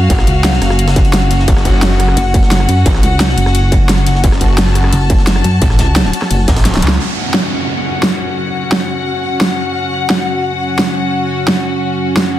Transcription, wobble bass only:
0.27 C#2
0.62 F#1
2.17 F#1
2.69 F#2
3.03 C#2
3.38 F#1
4.93 F#1
5.45 F#2
5.79 C#2
6.31 F#1

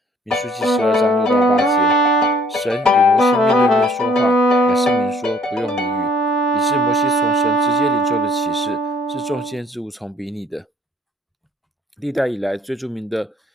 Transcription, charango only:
0.31 B4 D5 F#5
0.61 B4 D5 F#5
0.79 D5 F#5
0.94 B4 D5 F#5
1.25 B4 D5 F#5
1.41 D5 F#5
1.58 B4 D5 F#5
1.89 B4 D5 F#5
2.05 D5 F#5
2.21 B4 D5 F#5
2.54 B4 D5 F#5
2.70 D5 F#5
2.85 G4 B4 D5 G5 B5
3.18 B4 D5 G5 B5
3.33 B4 D5 B5
3.49 G4 B4 D5 G5 B5
3.82 B4 D5 G5 B5
4.00 B4 D5 B5
4.16 B4 D5 F#5
4.50 B4 D5 F#5
4.68 D5 F#5
4.86 B4 D5 F#5
5.24 B4 D5 F#5
5.43 D5 F#5
5.57 B4
5.68 D5
5.78 F#5

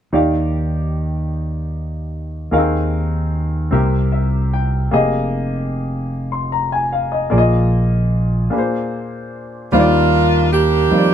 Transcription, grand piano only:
0.13 D#3 D#4 G4 D5 F5
2.51 D#3 A#3 G#4 A#4 F5
2.58 C4
3.71 C3 C4 G4 A#4 E5
4.12 E5
4.53 G5
4.91 A#3 G4 G#4 D#5
6.32 C6
6.52 A#5
6.72 G#5
6.93 F5
7.12 D#5
7.30 A#2 A#3 F4 G#4 D5
7.38 D#5
8.50 A#2 A#3 D4 G#4 B4
8.58 C5
9.72 D#3 G3 D4 F4 C5
9.80 D5
10.90 D#3 G3 F4 C5
10.98 D5

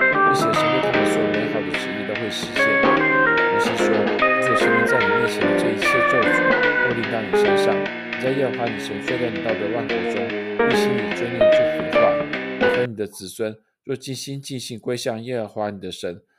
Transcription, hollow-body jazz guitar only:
0.93 F3 G#3 D#4 G4
2.84 D#3 C#4 G4 C5
3.79 G#3 C4 F4 A#4
4.60 G#3 C4 F4 A#4
5.41 F3 B3 D4
6.23 F3 B3 D4
7.33 G#3 G#4
7.48 G3 G4
10.59 A#3 A#4
10.73 G#3 G#4
11.41 D#5
11.95 D5
12.63 B4

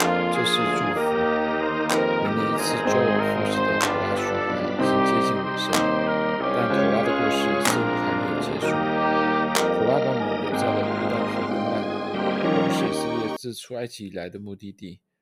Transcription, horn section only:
0.04 F4
0.35 F4 G#4
0.99 A#3 D#4 G4
1.62 C5
1.95 A#4
2.26 G4
2.58 C4 D#4 G#4
3.20 A#4
3.53 C5
3.86 B3 D4 F4
4.17 A4
4.81 C4 D#4 G4
5.44 D#4 G4 C5
6.08 A#4
6.42 C#4 G4
7.05 C#4 F4 G#4
7.70 D4 F4 A#4
8.64 A#3 D#4 G4

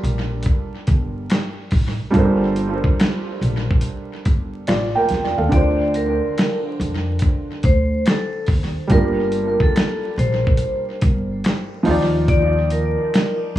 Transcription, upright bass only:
0.03 A#1
0.88 G1
1.72 A1
2.14 G1
3.41 A#1
4.26 G1
4.68 A1
5.10 E2
5.38 D#2
5.53 D2
6.80 F2
7.64 D2
8.48 D#2
8.90 G1
10.18 A#1
11.03 G1
11.87 D#2

